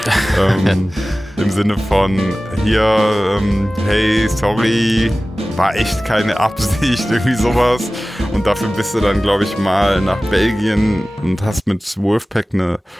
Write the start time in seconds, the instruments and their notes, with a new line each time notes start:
Already playing: grand piano F1 F2, trumpet D5
0.15 grand piano E4 F4 G4 C5, trumpet C5, kick, snare, closed hi-hat
0.21 grand piano E4 F4 G4 A4
0.29 grand piano D2 D3, trumpet A4, kick, closed hi-hat
0.54 grand piano D4 E4 F4 C5, snare, closed hi-hat
0.63 grand piano D4 E4 F4 G4
0.70 closed hi-hat
0.96 grand piano D4 E4 F4 C5, kick, snare, closed hi-hat
1.03 grand piano D4 E4 F4 D5
1.11 kick, closed hi-hat
1.37 grand piano D4 E4 F4 C5, snare, closed hi-hat
1.43 grand piano D4 E4 F4 D5
1.51 grand piano C5 F5, closed hi-hat
1.77 grand piano E5 A5, kick, snare, closed hi-hat
1.91 grand piano A#1 A#2, kick, closed hi-hat
2.16 grand piano D4 A4 A#4 C5, trumpet D5, snare, closed hi-hat
2.24 grand piano D4 A4 A#4 C5
2.31 closed hi-hat
2.57 grand piano D4 A4 A#4 D5, trumpet A#4, kick, snare, closed hi-hat
2.65 grand piano D4 A4 A#4 C5
2.71 trumpet A4, kick, closed hi-hat
2.97 grand piano D4 A4 A#4 D5, snare, closed hi-hat
3.04 grand piano D4 A4 A#4 C5
3.11 closed hi-hat
3.37 grand piano D4 A4 A#4 C5, trumpet C5, kick, snare, closed hi-hat
3.44 grand piano D4 A4 A#4 D5
3.51 grand piano C2 C3, kick, closed hi-hat
3.77 grand piano C4 F4 A4 C5, snare, closed hi-hat
3.85 grand piano C4 F4 A4 D5
3.90 kick, closed hi-hat
4.16 grand piano C4 F4 A4, kick, snare, closed hi-hat
4.21 grand piano D5
4.25 grand piano C4 F4 A4 C5
4.31 grand piano C2 C3, kick, closed hi-hat
4.57 grand piano D4 E4 A#4 C5, snare, closed hi-hat
4.65 grand piano D4 E4 A#4 D5
4.72 closed hi-hat
4.97 grand piano D4 E4 A#4 D5, kick, snare, closed hi-hat
5.05 grand piano D4 E4 A#4 D5
5.11 grand piano F1 F2, kick, closed hi-hat
5.38 grand piano D4 F4 A4 C5, snare, closed hi-hat
5.45 grand piano D4 F4 A4 D5
5.51 closed hi-hat
5.77 grand piano D4 F4 A4 C5, trumpet F5, kick, snare, closed hi-hat
5.85 grand piano D4 F4 A4 D5
5.92 grand piano A1 A2, trumpet E5, kick, closed hi-hat
6.18 grand piano E4 G4 A4 C#5, snare, closed hi-hat
6.26 grand piano E4 G4 A4 C#5
6.33 trumpet C#5, closed hi-hat
6.58 grand piano E4 G4 A4 C#5, kick, snare, closed hi-hat
6.67 grand piano E4 G4 A4 E5
6.73 grand piano F1 F2, trumpet D5, kick, closed hi-hat
6.99 grand piano D4 E4 F4 C5, trumpet F5, snare, closed hi-hat
7.06 grand piano D4 E4 F4 G4
7.12 closed hi-hat
7.38 grand piano D4 E4 F4 C5, kick, snare, closed hi-hat
7.47 grand piano D4 E4 F4 C5
7.53 kick, closed hi-hat
7.80 grand piano D4 E4 F4 A4, snare, closed hi-hat
7.88 grand piano D4 E4 F4 C5
7.93 closed hi-hat
8.19 grand piano D4 E4 F4 C5, kick, snare, closed hi-hat
8.27 grand piano D4 E4 F4 C5
8.34 grand piano G1 G2, trumpet A#4, kick, closed hi-hat
8.60 grand piano D#4 F4 G4 B4, snare, closed hi-hat
8.67 grand piano D#4 F4 G4 C#5
8.74 closed hi-hat
9.00 grand piano D#4 F4 G4 C#5, trumpet D#5, kick, snare, closed hi-hat
9.07 grand piano D#4 F4 G4 C#5
9.15 kick, closed hi-hat
9.41 grand piano D#4 F4 G4 A#4, trumpet C#5, snare, closed hi-hat
9.48 grand piano D#4 F4 G4 B4
9.56 closed hi-hat
9.82 grand piano D#4 F4 G4 C#5, trumpet B4, kick, snare, closed hi-hat
9.89 grand piano D#4 F4 G4 C#5
9.95 grand piano C2 C3, trumpet C5, kick, snare, crash
10.22 grand piano C4 F4 A4 C5, trumpet A4, kick, snare
10.35 grand piano C4 F4 A4, kick, snare
10.63 trumpet A#4
10.77 grand piano C2 C3, kick, snare, crash
11.17 mid tom
11.43 floor tom
11.51 floor tom
11.57 grand piano F2, kick, crash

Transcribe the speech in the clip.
ähm, Im Sinne von, hier, ähm, hey, sorry, war echt keine Absicht, irgendwie sowas. Und dafür bist du dann, glaube ich, mal nach Belgien und hast mit Wolfpack eine